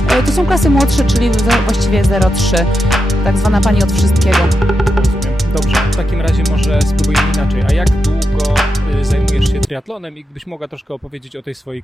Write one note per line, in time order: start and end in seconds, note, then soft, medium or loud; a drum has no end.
0.00 9.65 G3 medium
0.00 9.65 D4 medium
0.00 5.03 A#4 medium
0.00 mid tom medium
0.10 0.62 G1 loud
0.10 clap loud
0.10 closed hi-hat medium
0.20 mid tom medium
0.28 closed hi-hat medium
0.45 mid tom soft
0.63 1.15 A#1 loud
0.63 closed hi-hat soft
0.63 mid tom medium
0.80 closed hi-hat medium
0.91 mid tom soft
0.98 closed hi-hat medium
1.08 mid tom medium
1.16 2.20 G#1 loud
1.16 closed hi-hat medium
1.33 closed hi-hat soft
1.33 mid tom medium
1.39 closed hi-hat medium
1.51 clap loud
1.51 closed hi-hat medium
1.51 mid tom medium
1.69 closed hi-hat medium
1.79 mid tom medium
1.97 kick medium
1.97 mid tom medium
2.04 kick loud
2.04 closed hi-hat soft
2.22 2.91 G1 medium
2.22 kick loud
2.22 closed hi-hat medium
2.22 mid tom medium
2.39 closed hi-hat medium
2.39 mid tom medium
2.57 closed hi-hat medium
2.67 mid tom medium
2.75 closed hi-hat soft
2.80 closed hi-hat medium
2.85 mid tom medium
2.92 3.44 G1 medium
2.92 clap loud
2.92 closed hi-hat medium
3.10 closed hi-hat medium
3.10 mid tom medium
3.27 mid tom medium
3.45 3.97 A#1 loud
3.45 closed hi-hat soft
3.56 mid tom medium
3.63 closed hi-hat medium
3.73 mid tom medium
3.80 kick medium
3.80 closed hi-hat medium
3.98 4.50 D2 loud
3.98 closed hi-hat medium
3.98 mid tom medium
4.16 closed hi-hat soft
4.16 mid tom medium
4.21 closed hi-hat medium
4.34 cross-stick medium
4.34 clap loud
4.34 closed hi-hat medium
4.44 cross-stick medium
4.44 mid tom medium
4.51 5.03 G#1 loud
4.51 closed hi-hat medium
4.62 cross-stick medium
4.62 mid tom medium
4.69 cross-stick medium
4.79 kick medium
4.79 cross-stick medium
4.86 kick loud
4.86 cross-stick medium
4.86 closed hi-hat soft
4.86 mid tom medium
4.97 cross-stick medium
5.04 5.73 G1 loud
5.04 9.65 G4 medium
5.04 kick loud
5.04 closed hi-hat medium
5.22 closed hi-hat medium
5.22 mid tom medium
5.40 closed hi-hat medium
5.40 mid tom medium
5.57 closed hi-hat medium
5.62 closed hi-hat medium
5.67 mid tom medium
5.74 6.26 G1 loud
5.74 clap loud
5.74 closed hi-hat medium
5.85 mid tom medium
5.93 closed hi-hat medium
6.10 mid tom medium
6.27 6.79 A#1 medium
6.27 closed hi-hat soft
6.27 mid tom medium
6.46 closed hi-hat medium
6.56 mid tom medium
6.63 closed hi-hat medium
6.74 mid tom medium
6.80 7.85 G#1 medium
6.80 closed hi-hat medium
6.99 closed hi-hat medium
6.99 mid tom medium
7.04 closed hi-hat medium
7.16 clap loud
7.16 closed hi-hat medium
7.16 mid tom medium
7.34 closed hi-hat medium
7.44 mid tom medium
7.61 kick medium
7.61 mid tom medium
7.69 kick loud
7.69 closed hi-hat soft
7.86 8.56 G1 loud
7.86 kick loud
7.86 closed hi-hat medium
7.86 mid tom medium
8.04 closed hi-hat medium
8.04 mid tom medium
8.22 closed hi-hat medium
8.32 mid tom medium
8.40 closed hi-hat medium
8.45 closed hi-hat medium
8.50 mid tom medium
8.57 9.09 G1 loud
8.57 clap loud
8.57 closed hi-hat medium
8.75 closed hi-hat medium
8.75 mid tom medium
8.93 mid tom medium
9.10 9.62 A#1 loud
9.10 closed hi-hat soft
9.21 mid tom medium
9.28 closed hi-hat medium
9.39 mid tom medium
9.45 kick medium
9.45 closed hi-hat medium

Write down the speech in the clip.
To są klasy młodsze, czyli właściwie 0,3, tak zwana pani od wszystkiego. Rozumiem. Dobrze. W takim razie może spróbujemy inaczej. A jak długo y, zajmujesz się triatlonem i gdybyś mogła troszkę opowiedzieć o tej swojej